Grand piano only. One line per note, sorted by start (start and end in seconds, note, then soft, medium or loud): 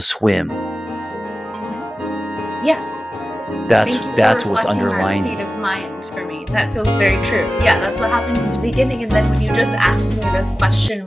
0.50 1.96 F2 medium
0.50 1.09 F3 soft
0.50 2.00 A#3 soft
0.50 2.00 D#4 soft
0.50 2.00 C5 medium
1.10 1.97 F3 soft
1.10 1.98 G#3 soft
1.10 2.00 C4 soft
1.10 2.00 A#4 soft
1.43 1.55 D#6 soft
1.54 1.66 C6 soft
1.63 1.79 A#5 soft
1.72 1.87 G#5 soft
1.82 1.93 F5 soft
1.91 2.03 D#5 medium
1.97 3.46 F2 soft
1.97 3.46 F3 soft
1.97 3.46 G#3 soft
1.97 3.46 C#4 soft
2.01 3.47 D#4 soft
2.01 3.47 C5 medium
2.93 3.05 C6 soft
3.03 3.15 A#5 soft
3.12 3.28 G#5 soft
3.20 3.36 F5 soft
3.30 3.42 D#5 medium
3.39 3.52 C#5 medium
3.47 4.96 F2 soft
3.47 4.08 F3 soft
3.47 4.98 G#3 soft
3.47 4.98 C#4 soft
3.47 4.97 D#4 soft
3.47 4.99 C5 medium
4.10 4.96 F3 soft
4.10 4.99 C4 soft
4.10 5.00 A#4 soft
4.49 4.68 C#5 soft
4.62 4.84 D#5 soft
4.74 4.93 F5 soft
4.86 5.05 G#5 soft
4.97 6.48 F2 medium
4.97 6.48 F3 soft
4.97 6.48 A3 soft
4.97 6.48 D#4 soft
4.97 6.48 F#4 soft
4.97 6.49 C#5 medium
6.85 7.42 F3 soft
6.85 7.43 G#3 soft
6.85 7.43 A#3 soft
6.85 7.43 C#4 medium
6.85 7.43 G#4 medium
8.35 8.92 F#3 medium
8.35 8.92 A#3 soft
8.35 8.92 C#4 soft
8.35 8.92 D#4 medium
8.35 8.93 F4 medium
9.11 9.32 F#3 medium
9.11 9.32 A#3 medium
9.11 9.32 C#4 medium
9.11 9.33 D#4 medium
9.11 9.33 F4 medium
9.48 9.69 G#3 medium
9.48 9.70 A#3 medium
9.48 9.70 C4 medium
9.48 9.70 C#4 medium
9.48 9.70 F4 medium
9.86 10.07 G#3 medium
9.86 10.07 A#3 soft
9.86 10.07 C4 soft
9.86 10.07 C#4 soft
9.86 10.08 G#4 soft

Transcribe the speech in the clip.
swim. hmm Yeah, That's thank you for that's what's reflecting that underlying. state of mind for me. That feels very true. Yeah, that's what happened in the beginning. And then when you just asked me this question